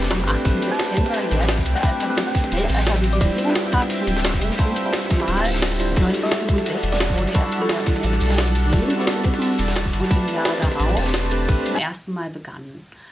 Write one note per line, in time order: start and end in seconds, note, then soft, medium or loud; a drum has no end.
0.00 0.21 E1 loud
0.00 0.27 A3 medium
0.00 0.28 C4 medium
0.00 5.93 C4 medium
0.00 0.28 D4 medium
0.00 0.28 G4 medium
0.00 0.28 B4 loud
0.00 2.49 B4 medium
0.00 2.48 D5 medium
0.00 2.48 G5 medium
0.00 snare medium
0.00 snare soft
0.10 snare loud
0.10 closed hi-hat medium
0.10 ride medium
0.20 0.29 G1 medium
0.20 snare soft
0.27 0.36 A1 loud
0.27 0.33 A3 loud
0.27 0.33 C4 medium
0.27 0.33 D4 medium
0.27 0.33 G4 medium
0.27 0.33 B4 loud
0.27 closed hi-hat medium
0.27 ride medium
0.27 shaker medium
0.45 0.53 A1 loud
0.45 0.69 A3 loud
0.45 0.69 C4 medium
0.45 0.69 D4 medium
0.45 0.69 G4 medium
0.45 0.70 B4 loud
0.45 kick loud
0.45 closed hi-hat medium
0.45 ride medium
0.62 closed hi-hat medium
0.62 ride medium
0.62 shaker medium
0.70 1.81 A3 loud
0.70 1.81 C4 medium
0.70 1.81 D4 medium
0.70 1.81 G4 medium
0.70 1.82 A4 loud
0.70 0.92 A5 medium
0.70 snare soft
0.79 snare loud
0.79 closed hi-hat medium
0.79 ride medium
0.97 kick loud
0.97 closed hi-hat medium
0.97 ride medium
0.97 shaker medium
1.06 snare soft
1.06 closed hi-hat soft
1.14 closed hi-hat medium
1.14 ride medium
1.31 1.64 A1 medium
1.31 closed hi-hat medium
1.31 ride medium
1.31 shaker medium
1.40 snare medium
1.40 snare soft
1.48 snare loud
1.48 closed hi-hat medium
1.48 ride medium
1.58 kick medium
1.58 snare medium
1.65 1.74 C2 medium
1.65 closed hi-hat medium
1.65 ride medium
1.65 shaker medium
1.75 1.96 G5 loud
1.75 snare soft
1.83 2.07 A3 loud
1.83 2.07 C4 medium
1.83 2.07 D4 medium
1.83 2.07 G4 medium
1.83 2.08 B4 loud
1.83 kick loud
1.83 closed hi-hat medium
1.83 ride medium
2.00 closed hi-hat medium
2.00 ride medium
2.00 shaker medium
2.09 2.14 A3 medium
2.09 2.14 C4 medium
2.09 2.14 D4 medium
2.09 2.14 G4 medium
2.09 2.14 B4 loud
2.17 snare loud
2.17 closed hi-hat medium
2.17 ride medium
2.27 2.47 G5 medium
2.27 snare medium
2.34 kick loud
2.34 snare medium
2.34 closed hi-hat medium
2.34 ride medium
2.34 shaker medium
2.44 snare soft
2.44 closed hi-hat soft
2.52 2.68 D1 medium
2.52 5.93 E5 medium
2.52 5.93 G5 medium
2.52 closed hi-hat loud
2.52 ride medium
2.69 3.20 A1 loud
2.69 closed hi-hat medium
2.69 open hi-hat medium
2.69 shaker medium
2.79 snare medium
2.79 snare soft
2.86 snare loud
2.86 closed hi-hat medium
2.86 ride medium
2.95 snare soft
3.04 closed hi-hat medium
3.04 ride medium
3.04 shaker medium
3.13 3.18 D5 medium
3.20 3.29 D1 loud
3.20 3.45 G3 loud
3.20 3.45 D4 medium
3.20 3.45 E4 medium
3.20 3.45 F4 medium
3.20 3.46 C5 loud
3.20 3.27 D5 medium
3.20 kick loud
3.20 closed hi-hat medium
3.20 ride medium
3.38 closed hi-hat medium
3.38 ride medium
3.38 shaker medium
3.46 4.56 G3 loud
3.46 4.57 D4 medium
3.46 4.57 E4 medium
3.46 4.57 F4 medium
3.46 4.58 B4 loud
3.46 snare soft
3.55 snare loud
3.55 closed hi-hat medium
3.55 ride medium
3.72 kick loud
3.72 closed hi-hat medium
3.72 ride medium
3.72 shaker medium
3.82 snare soft
3.82 closed hi-hat soft
3.90 closed hi-hat loud
3.90 ride medium
4.07 4.40 D1 medium
4.07 closed hi-hat medium
4.07 ride medium
4.07 shaker medium
4.16 snare medium
4.16 snare soft
4.24 snare loud
4.24 closed hi-hat loud
4.24 ride medium
4.34 kick medium
4.34 snare medium
4.41 4.50 F1 medium
4.41 closed hi-hat medium
4.41 ride medium
4.41 shaker medium
4.50 snare soft
4.58 4.83 G3 loud
4.58 4.83 D4 medium
4.58 4.83 E4 medium
4.58 4.83 F4 medium
4.58 4.84 C5 loud
4.58 kick loud
4.58 closed hi-hat loud
4.58 ride medium
4.76 closed hi-hat medium
4.76 ride medium
4.76 shaker medium
4.85 4.90 G3 medium
4.85 4.90 D4 medium
4.85 4.90 E4 medium
4.85 4.90 F4 medium
4.85 4.90 C5 loud
4.85 closed hi-hat soft
4.93 snare loud
4.93 closed hi-hat loud
4.93 ride medium
5.02 snare medium
5.10 kick loud
5.10 snare medium
5.10 closed hi-hat medium
5.10 ride medium
5.10 shaker medium
5.20 snare soft
5.20 closed hi-hat soft
5.27 5.96 D1 loud
5.27 closed hi-hat loud
5.27 ride loud
5.37 snare soft
5.37 closed hi-hat soft
5.45 closed hi-hat medium
5.45 open hi-hat medium
5.45 shaker medium
5.54 snare medium
5.54 snare soft
5.62 snare loud
5.62 closed hi-hat loud
5.62 ride medium
5.72 snare soft
5.79 5.85 G3 loud
5.79 5.85 D4 medium
5.79 5.85 E4 medium
5.79 5.85 F4 medium
5.79 5.85 C5 loud
5.79 closed hi-hat medium
5.79 ride medium
5.79 shaker medium
5.89 closed hi-hat soft
5.89 shaker soft
5.96 6.05 E1 loud
5.96 6.21 G3 loud
5.96 6.21 D4 medium
5.96 6.21 E4 medium
5.96 6.21 F#4 medium
5.96 10.06 A4 medium
5.96 6.21 A4 loud
5.96 11.79 D5 medium
5.96 10.06 F#5 medium
5.96 11.79 A5 medium
5.96 kick loud
5.96 closed hi-hat loud
5.96 crash loud
5.96 ride medium
6.14 closed hi-hat medium
6.14 ride medium
6.14 shaker medium
6.22 7.32 G3 loud
6.22 7.33 D4 medium
6.22 7.33 E4 medium
6.22 7.33 F#4 medium
6.22 7.33 A4 loud
6.22 6.44 E5 medium
6.22 snare soft
6.31 snare loud
6.31 closed hi-hat medium
6.31 ride medium
6.48 kick loud
6.48 closed hi-hat medium
6.48 ride medium
6.48 shaker medium
6.58 snare medium
6.66 closed hi-hat loud
6.66 ride loud
6.83 7.16 E1 medium
6.83 closed hi-hat medium
6.83 ride medium
6.83 shaker medium
6.92 7.13 D5 medium
6.92 snare medium
6.92 snare soft
7.00 snare loud
7.00 closed hi-hat loud
7.00 ride medium
7.10 kick medium
7.10 snare medium
7.18 7.26 G1 medium
7.18 closed hi-hat medium
7.18 ride medium
7.18 shaker medium
7.26 snare soft
7.34 7.59 G3 medium
7.34 7.59 D4 medium
7.34 7.59 E4 medium
7.34 7.59 F#4 medium
7.34 7.59 A4 loud
7.34 kick loud
7.34 closed hi-hat medium
7.34 ride medium
7.52 closed hi-hat medium
7.52 ride medium
7.52 shaker medium
7.61 7.66 G3 medium
7.61 7.66 D4 medium
7.61 7.66 E4 medium
7.61 7.66 F#4 medium
7.61 7.66 A4 medium
7.61 7.66 A4 loud
7.69 7.75 A4 medium
7.69 snare loud
7.69 closed hi-hat medium
7.69 ride medium
7.78 snare soft
7.86 kick loud
7.86 snare medium
7.86 closed hi-hat medium
7.86 ride medium
7.86 shaker medium
7.96 snare medium
8.03 8.19 A1 medium
8.03 closed hi-hat loud
8.03 ride medium
8.13 snare soft
8.20 8.71 B1 loud
8.20 closed hi-hat medium
8.20 open hi-hat medium
8.20 shaker medium
8.30 snare soft
8.30 snare medium
8.38 snare loud
8.38 closed hi-hat loud
8.38 ride medium
8.47 snare soft
8.55 closed hi-hat medium
8.55 ride medium
8.55 shaker medium
8.72 8.81 E1 loud
8.72 8.97 G3 loud
8.72 8.97 D4 medium
8.72 8.97 E4 medium
8.72 8.97 F#4 medium
8.72 8.97 A4 loud
8.72 kick loud
8.72 closed hi-hat loud
8.72 ride medium
8.90 closed hi-hat medium
8.90 ride medium
8.90 shaker medium
8.98 10.08 G3 medium
8.98 10.09 D4 medium
8.98 10.09 E4 medium
8.98 10.09 F#4 medium
8.98 10.09 A4 loud
8.98 snare soft
9.07 snare loud
9.07 closed hi-hat medium
9.07 ride medium
9.23 kick loud
9.23 closed hi-hat medium
9.23 ride medium
9.23 shaker medium
9.34 snare medium
9.42 closed hi-hat loud
9.42 ride medium
9.59 9.92 E1 medium
9.59 closed hi-hat medium
9.59 ride medium
9.59 shaker medium
9.68 snare medium
9.68 snare soft
9.75 snare loud
9.75 closed hi-hat medium
9.75 ride medium
9.85 kick medium
9.85 snare medium
9.93 10.02 G1 medium
9.93 closed hi-hat medium
9.93 ride medium
9.93 shaker medium
10.03 snare soft
10.10 10.35 A3 medium
10.10 10.35 C4 medium
10.10 10.35 D4 medium
10.10 10.35 G4 medium
10.10 11.79 B4 medium
10.10 10.35 B4 loud
10.10 11.79 C5 medium
10.10 kick loud
10.10 closed hi-hat medium
10.10 ride medium
10.28 closed hi-hat medium
10.28 ride medium
10.28 shaker medium
10.37 10.42 A3 medium
10.37 10.42 C4 medium
10.37 10.42 D4 medium
10.37 10.42 G4 medium
10.37 10.42 B4 loud
10.45 snare loud
10.45 closed hi-hat medium
10.45 ride medium
10.54 snare soft
10.62 kick loud
10.62 snare medium
10.62 closed hi-hat medium
10.62 ride medium
10.62 shaker medium
10.72 snare soft
10.79 10.95 A1 medium
10.79 closed hi-hat medium
10.79 ride medium
10.89 snare soft
10.97 11.47 E1 loud
10.97 closed hi-hat medium
10.97 open hi-hat medium
10.97 shaker medium
11.06 snare soft
11.14 snare loud
11.14 closed hi-hat medium
11.14 ride medium
11.23 snare soft
11.31 11.36 A3 medium
11.31 11.37 C4 medium
11.31 11.37 D4 medium
11.31 11.37 G4 medium
11.31 11.37 B4 loud
11.31 closed hi-hat medium
11.31 ride medium
11.31 shaker medium
11.48 11.57 A1 loud
11.48 11.73 A3 loud
11.48 11.73 C4 medium
11.48 11.73 D4 medium
11.48 11.73 G4 medium
11.48 11.73 B4 loud
11.48 kick loud
11.48 closed hi-hat medium
11.48 ride medium
11.66 closed hi-hat medium
11.66 ride medium
11.66 shaker medium
11.74 11.79 A3 medium
11.74 11.79 C4 medium
11.74 11.79 D4 medium
11.74 11.79 G4 medium
11.74 11.79 A5 medium
11.74 snare soft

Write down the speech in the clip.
Am 8. September jährt sich der Alphabet Weltalphabetisierungstag zum 53. Mal. 1965 wurde er von der UNESCO ins Leben gerufen und im Jahr darauf zum ersten Mal begangen.